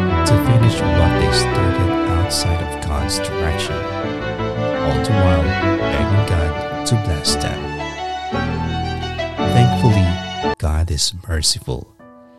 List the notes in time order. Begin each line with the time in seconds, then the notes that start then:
0.08 E2 E3 E4
0.26 D2 D3 D4
0.44 C2 C3 C4
0.62 E2 E3 E4
0.79 B1 B2 D4 B4 D5 G5
0.98 G5
1.15 G4 B5
1.32 F#4 D6
1.51 C2 C3 E4 A4
1.68 C5
1.86 D2 D3 E4 D5 F#5
2.04 F#5
2.22 D4 A4 A5
2.41 D6
2.59 A5
2.78 F#5
2.95 G1 G2 D4 B4 D5 G5
3.13 G1 G2 B4 D5 G5
3.31 G1 G2 G4 B4 D5 G5
3.49 G1 G2 F#4 B4 D5 G5
3.66 G1 G2 E4 B4 D5 G5
3.85 G1 G2 B4 D5 G5
4.02 A1 A2 D4 A4 C5 F#5
4.19 A1 A2 F#4 A4 C5 F#5
4.37 A1 A2 E4 A4 C5 F#5
4.55 A1 A2 D4 A4 C5 F#5
4.73 A1 A2 C4 A4 C5 F#5
4.90 A1 A2 A4 C5 F#5
5.08 F#1 F#2 C#4 A4 C#5 F#5
5.25 F#1 F#2 A4 C#5 F#5
5.43 G1 G2 F#4 B4 E5
5.61 G1 G2 E4 B4 E5
5.79 A1 A2 C#4 A4 E5
5.98 A1 A2 E4 A4 E5
6.16 D2 D3 D4 A4 D5 F#5
6.34 D2 D3 A4 D5 F#5
6.53 D2 D3 A4 D5 F#5
6.70 D2 D3 A4 D5 F#5
6.89 D2 D3 A4 D5 F#5
7.08 D2 D3 A4 D5 F#5
7.25 D2 D3 A3 D4 F#4 F#5
7.62 A4 A5
7.79 E4 E5
7.97 F#4 F#5
8.32 E1 E2 A3 C#4 G4 G5
8.49 A4 A5
8.66 F#4 F#5
8.84 G4 G5
9.01 F#4 F#5
9.18 E4 E5
9.36 F#1 F#2 A3 D4 F#4 F#5
9.72 A4 A5
9.90 E4 E5
10.09 F#4 F#5
10.43 D2 A3 D4 A4 A5